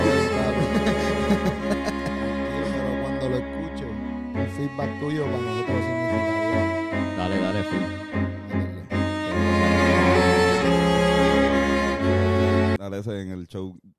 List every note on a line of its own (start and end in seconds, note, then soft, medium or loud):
0.00 0.36 F2 medium
0.00 0.30 G#3 medium
0.00 0.29 C#4 medium
0.00 0.34 A4 loud
0.33 1.62 D2 medium
0.33 1.59 G#3 medium
0.33 1.59 C#4 medium
0.33 1.61 G#4 loud
1.59 4.11 C#2 medium
1.59 4.10 G#3 medium
1.59 4.09 C#4 medium
1.59 2.97 F4 medium
3.90 4.37 B3 medium
4.35 4.43 F#2 medium
4.35 4.43 A3 medium
4.35 5.26 C#4 medium
4.35 4.45 C#4 medium
4.79 4.87 F#2 medium
4.79 4.89 A3 medium
4.79 4.90 C#4 medium
5.24 5.32 F#2 medium
5.24 5.33 A3 medium
5.24 5.33 C#4 medium
5.24 5.66 F#4 loud
5.67 5.76 F#2 medium
5.67 5.78 A3 medium
5.67 5.75 C#4 medium
5.67 6.96 E4 loud
6.09 6.17 F#2 medium
6.09 6.19 A3 medium
6.09 6.20 C#4 medium
6.52 6.60 F#2 medium
6.52 6.61 A3 medium
6.52 6.60 C#4 medium
6.91 7.00 F#2 medium
6.91 7.02 G#3 medium
6.91 6.99 C4 medium
6.91 8.54 D#4 loud
7.32 7.41 F#2 medium
7.32 7.42 G#3 medium
7.32 7.40 C4 medium
7.70 7.81 F#2 medium
7.70 7.81 G#3 medium
7.70 7.78 C4 medium
8.12 8.22 F#2 medium
8.12 8.22 G#3 medium
8.12 8.20 C4 medium
8.50 8.61 F#2 medium
8.50 8.60 G#3 medium
8.50 8.58 C4 medium
8.91 9.00 F#2 medium
8.91 9.01 G#3 medium
8.91 8.99 C4 medium
8.91 9.33 D#4 loud
9.32 10.57 F2 medium
9.32 9.99 G#3 medium
9.32 10.57 C#4 loud
9.32 10.17 F4 loud
9.97 10.64 F#3 loud
10.15 10.63 A4 loud
10.61 11.98 C#2 loud
10.61 11.32 F3 medium
10.61 11.99 C#4 loud
10.61 11.52 G#4 loud
11.30 12.02 G#3 medium
11.53 12.00 F4 loud
12.01 12.76 F#2 medium
12.01 12.76 A3 medium
12.01 12.76 C#4 medium
12.01 12.76 F#4 loud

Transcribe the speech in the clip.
hoy, papi. Tranquilo, pero cuando lo escuche, un feedback tuyo para nosotros significaría, de verdad, Dale, dale, full. vamos a meterle. qué cosa linda, cabrón. Cabrón, yo este, se lo dije a Lese en el show.